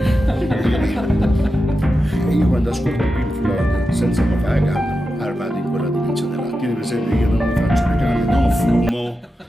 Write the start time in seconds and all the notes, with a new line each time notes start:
Already playing: D#3 G#3 C4 G4 C5
0.06 G#1, kick
0.22 muted clean electric guitar stroke
0.35 G#3 C4 G4
0.51 G#2 D4
0.64 G#2 G#3 C4 G4, kick, snare, clap
0.81 D#4
0.94 G#3 C4 G4, muted clean electric guitar stroke
1.09 G#1 D#4
1.24 G#3 C4 G4, kick
1.39 D4
1.53 G#1 G#3 C4 G4, muted clean electric guitar stroke
1.68 D4
1.82 G1 G#3 C4 G4, kick, snare, clap
2.12 A#1 D3 G3 A#3 D4 F4 G4, muted clean electric guitar stroke
2.27 A#3
2.42 kick, closed hi-hat, shaker
2.56 muted clean electric guitar stroke, shaker
2.71 A#3 C4 D4 G4, closed hi-hat, shaker
2.86 A#2 D4, shaker
2.99 A#2 A#3 D4 G4 A#4, kick, snare, clap, closed hi-hat, shaker
3.15 F4, shaker
3.29 A#3 D4 G4, muted clean electric guitar stroke, closed hi-hat, shaker
3.44 G2 F4, shaker
3.58 A#3 D4 G4 D5, kick, closed hi-hat, shaker
3.74 D4, shaker
3.88 A#1 A#3 D4 G4, muted clean electric guitar stroke, closed hi-hat, shaker
4.03 D4, shaker
4.18 A#1 A#3 C4 D4 G4, kick, snare, clap, closed hi-hat, shaker
4.32 shaker
4.47 G1 A#3 F4 G4, muted clean electric guitar stroke, closed hi-hat, shaker
4.62 A#3, shaker
4.76 G5
4.92 muted clean electric guitar stroke
5.06 A#3 C4 F4 A#4
5.21 D4
5.35 A#3 F4 G4
5.51 F4
5.64 A#3 F4 G4, muted clean electric guitar stroke
5.80 F4
5.94 A#3 F4 G4, reverse cymbal
6.09 D4
6.24 A#3 F4 G4, muted clean electric guitar stroke
6.38 C4
6.53 A#3 D4 F4 G4
6.82 A#3 F4 G4, muted clean electric guitar stroke
6.97 A#3
7.12 A#1 D3 A3 A#3 D4 F4 A4, kick, closed hi-hat, crash, tambourine, impact, shaker
7.27 muted clean electric guitar stroke, shaker
7.40 A#3 C4 D4 A4 D5, open hi-hat, tambourine, shaker
7.56 A#1 D4, shaker
7.70 A#3 D4 A4 F5, kick, snare, clap, closed hi-hat, tambourine, shaker
7.86 A#1 F4, shaker
8.00 A#2 A#3 D4 A4, muted clean electric guitar stroke, open hi-hat, tambourine, shaker
8.15 F4, shaker
8.28 A#1 A#3 D4 G4 F5, kick, closed hi-hat, tambourine, shaker
8.44 D4, shaker
8.59 A#1 A#3 D4 A4, muted clean electric guitar stroke, open hi-hat, shaker
8.74 D4, shaker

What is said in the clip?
hai capito? Io quando ascolto i Pink Floyd senza mi fare canna, ma vado in quella dimensione là. Tieni presente che io non mi faccio le canne, non fumo,